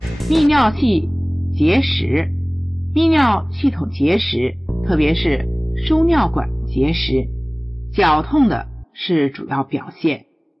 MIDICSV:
0, 0, Header, 1, 3, 480
1, 0, Start_track
1, 0, Tempo, 500000
1, 8484, End_track
2, 0, Start_track
2, 0, Title_t, "Fingered electric bass"
2, 0, Program_c, 0, 33
2, 0, Note_on_c, 0, 34, 82
2, 124, Note_off_c, 0, 34, 0
2, 192, Note_on_c, 0, 34, 89
2, 376, Note_off_c, 0, 34, 0
2, 461, Note_on_c, 0, 29, 76
2, 4474, Note_off_c, 0, 29, 0
2, 4500, Note_on_c, 0, 34, 79
2, 8484, Note_off_c, 0, 34, 0
2, 8484, End_track
3, 0, Start_track
3, 0, Title_t, "Drums"
3, 66, Note_on_c, 9, 42, 38
3, 162, Note_off_c, 9, 42, 0
3, 194, Note_on_c, 9, 46, 84
3, 290, Note_off_c, 9, 46, 0
3, 337, Note_on_c, 9, 38, 79
3, 337, Note_on_c, 9, 42, 55
3, 433, Note_off_c, 9, 38, 0
3, 433, Note_off_c, 9, 42, 0
3, 8484, End_track
0, 0, End_of_file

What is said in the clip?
泌尿系结石，泌尿系统结石，特别是输尿管结石，绞痛的是主要表现，